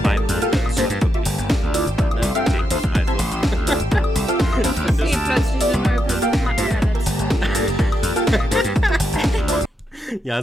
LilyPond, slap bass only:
\new Staff \with { instrumentName = "Slap bass" } { \clef bass \time 4/4 \key g \dorian \tempo 4 = 124 g,16 r16 f,16 r16 bes,16 r16 g,16 g,16 r8 g,,16 g,,16 r16 d,8 a,,16 | d,16 r16 c,16 r16 f,16 r16 d,16 d,16 r8 a,,16 a,,16 r16 d,8 a,,16 | d,16 r16 c,16 r16 f,16 r16 d,16 d,16 r8 d,8 r8. c,16 | r8 f,16 r16 bes,16 r16 g,16 g,16 r8 g,,16 g,,16 r16 g,8 g,,16 |
g,16 r16 f,16 r16 bes,16 r16 g,16 g,16 r8 g,,16 g,,16 r16 d,8 a,,16 | }